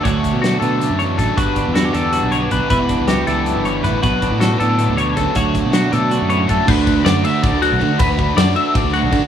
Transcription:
<<
  \new Staff \with { instrumentName = "Clean electric guitar" } { \time 7/8 \key d \major \tempo 4 = 158 cis''4 fis'8 a'4 cis''8 a'8 | b'4 fis'8 a'4 cis''8 b'8 | b'4 fis'8 a'4 cis''8 b'8 | b'4 fis'8 a'4 cis''8 a'8 |
cis''4 fis'8 a'4 cis''8 a'8 | b'4 d''8 e''8 d''8 fis'4 | b'4 d''8 e''8 d''8 fis'4 | }
  \new Staff \with { instrumentName = "Clean electric guitar" } { \time 7/8 \key d \major << { <d a cis' fis'>4. b16 r4. r16 | fis'8 d'8 e'16 g'16 d'8 fis'8 b16 d'16 b8 | e'16 fis'16 d'8 g'8 d'2 | fis'8 d'8 a'8 b16 d'4.~ d'16 |
fis'4 r4 fis'8 b16 cis'16 a8 | r2. r8 | r2. r8 | } \\ { d,4. d8 d,8 e,8 fis,8 | g,4. d4 d4 | e,4. e8 fis,8 g,8 a,8 | b,4. d8 a,8 b,8 cis8 |
d,4. d4 a,4 | r2. r8 | r2. r8 | } >> }
  \new Staff \with { instrumentName = "Overdriven electric guitar" } { \time 7/8 \key d \major <d fis a d'>4 <d fis a d'>8 <fis a d'>4. <d fis a d'>8 | <g, d g b d'>4 <g, d g b d'>8 <g b d'>4. <d g b d'>8 | <e g b e'>4 <e g b e'>8 <g b e'>4. <e g b e'>8 | <b, fis b d'>4 <b, fis b d'>8 <fis b d'>4. <b, fis b d'>8 |
<d fis a d'>4 <d fis a d'>8 <fis a d'>4. <d fis a d'>8 | <d a d' fis'>8 <a d' fis'>8 <d a d' fis'>8 <a d' fis'>4. <d a d' fis'>8 | <d a d' fis'>8 <a d' fis'>8 <d a d' fis'>8 <a d' fis'>4. <d a d' fis'>8 | }
  \new Staff \with { instrumentName = "Fingered electric bass" } { \clef bass \time 7/8 \key d \major d,8. b,8. b,8. fis,8. a,,16 r16 | g,,8. e,8. e,8. b,,8. b,,16 r16 | e,,8. cis,8. cis,8. g,,8. g,,16 r16 | b,,8. a,8. a,8. d,8. d,16 r16 |
d,8. b,8. b,8. fis,8. fis,16 r16 | d,4 fis,8 r8. d,8 b,,16 d16 r16 | d,4 fis,8 r8. d,8 b,,16 d16 r16 | }
  \new DrumStaff \with { instrumentName = "Drums" } \drummode { \time 7/8 <hh bd>8 <hh bd>8 <hh sn>8 hh8 hh8 hh8 <hh bd>8 | <hh bd>8 <hh bd>8 <hh sn>8 hh8 hh8 hh8 <hh bd>8 | <hh bd>8 <hh bd>8 <hh sn>8 hh8 hh8 <hh sn>8 <hh bd sn>8 | <hh bd>8 <hh bd>8 <hh sn>8 hh8 hh8 hh8 <hh bd>8 |
<hh bd>8 <hh bd>8 <hh sn>8 hh8 hh8 hh8 <hh bd>8 | <cymc bd>8 <bd cymr>8 <cymr sn>8 cymr8 <bd cymr sn>8 <cymr sn>8 cymr8 | <bd cymr>8 <bd cymr>8 <cymr sn>8 cymr8 <bd cymr>8 <cymr sn>8 <bd cymr>8 | }
>>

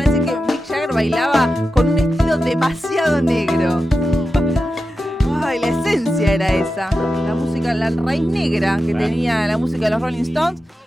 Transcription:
<<
  \new Staff \with { instrumentName = "Grand piano" } { \time 5/4 \key e \minor \tempo 4 = 140 d'8 e'4 g'4 e'8 e'4 d'4 | e'8 e'4 g'4 e'8 e'4 d'4 | d'8 e'4 g'4 e'8 e'4 d'4 | <e' g' b' e''>8 r8 <e' g' b' e''>1~ |
<e' g' b' e''>1~ <e' g' b' e''>4 | }
  \new Staff \with { instrumentName = "Tuba" } { \clef bass \time 5/4 \key e \minor e,8 r4. e,8 r8 e,8 a,16 r16 e4 | e,16 e,8 e8 r8. e,4 e,4 e,4 | e,8 r4. e,8 r8 e,8 e,16 r16 e4 | e,16 r8. e,1~ |
e,1~ e,4 | }
  \new DrumStaff \with { instrumentName = "Drums" } \drummode { \time 5/4 <hh bd>8 hh8 <hh sn>8 hh8 hh8 hh8 <hh sn>8 hh8 <hh bd>8 <hh bd>8 | <hh bd>8 hh8 <hh ss>8 hh8 hh8 hh8 <hh ss>8 hh8 <hh bd>8 <hh bd>8 | <hh bd>8 <hh bd>8 <hh ss>8 hh8 <hh bd>8 hh8 <hh ss>8 hh8 hh8 <hh bd>8 | <bd cymr>4 <bd cymr>4 r4 r4 r4 |
r4 r4 r4 r4 r4 | }
>>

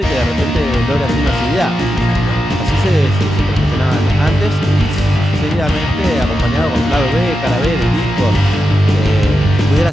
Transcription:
<<
  \new Staff \with { instrumentName = "Distorted electric guitar" } { \clef bass \time 4/4 \key g \minor \tempo 4 = 170 <ees bes ees'>2 <ees bes ees'>4. <bes, f bes>8~ | <bes, f bes>4. <bes, f bes>2 <g, d g>8~ | <g, d g>4. <g, d g>2 <g, d g>8~ | <g, d g>4. <g, d g>2 r8 |
<ees bes ees'>2 <ees bes ees'>4. <bes, f bes>8~ | <bes, f bes>4. <bes, f bes>2 <g, d g>8~ | <g, d g>4. <g, d g>2 <g, d g>8 | }
  \new Staff \with { instrumentName = "Overdriven electric guitar" } { \clef bass \time 4/4 \key g \minor <ees bes ees'>8 <ees bes>8 <ees bes>8 <ees bes>8 <ees bes>8 <ees bes>8 <ees bes>8 <bes, f bes>8 | <bes, f>8 <bes, f>8 <bes, f>8 <bes, f>8 <bes, f>8 <bes, f>8 <bes, f>8 <g, d g>8 | <g, d>8 <g, d>8 <g, d>8 <g, d>8 <g, d>8 <g, d>8 <g, d>8 <g, d>8 | <g, d>8 <g, d>8 <g, d>8 <g, d>8 <g, d>8 <g, d>8 <g, d>8 <g, d>8 |
<ees bes ees'>8 <ees bes>8 <ees bes>8 <ees bes>8 <ees bes>8 <ees bes>8 <ees bes>8 <bes, f bes>8 | <bes, f>8 <bes, f>8 <bes, f>8 <bes, f>8 <bes, f>8 <bes, f>8 <bes, f>8 <g, d g>8 | <g, d>8 <g, d>8 <g, d>8 <g, d>8 <g, d>8 <g, d>8 <g, d>8 <g, d>8 | }
  \new Staff \with { instrumentName = "Double bass" } { \clef bass \time 4/4 \key g \minor ees,8 ees,8 ees,8 ees,8 bes,8 ees,8 c,8 bes,,8 | bes,,4 bes,,8 bes,,8 bes,,8 bes,,8 f,,8 g,,8 | g,,8 g,,8 g,,8 g,,8 d,8 g,,8 g,,8 g,8 | g,,4 g,,8 g,,8 g,,8 g,,8 f,,8 f,,8 |
ees,8 ees,8 ees,8 ees,8 bes,8 ees,8 ees,8 bes,,8 | bes,,4 bes,,8 bes,,8 bes,,8 bes,,8 g,,8 g,,8 | g,,8 g,,8 g,,8 g,,8 d,8 g,,8 g,,8 g,8 | }
  \new DrumStaff \with { instrumentName = "Drums" } \drummode { \time 4/4 <cymc bd>4 <cymc sn>8 bd8 <cymc bd>4 <cymc sn>8 <cymc bd>8 | cymc4 <cymc sn>8 bd8 <cymc bd>4 <cymc sn>8 bd8 | cymc4 <cymc sn>8 bd8 <cymc bd>4 <cymc sn>8 bd8 | <cymc bd>4 <cymc sn>8 bd8 <cymc bd>4 sn8 tomfh8 |
<cymc bd>4 <cymc sn>8 bd8 <cymc bd>4 <cymc sn>8 bd8 | cymc4 <cymc sn>8 bd8 <cymc bd>4 <cymc sn>8 <cymc bd>8 | cymc4 <cymc sn>8 bd8 <cymc bd>4 <cymc sn>8 bd8 | }
>>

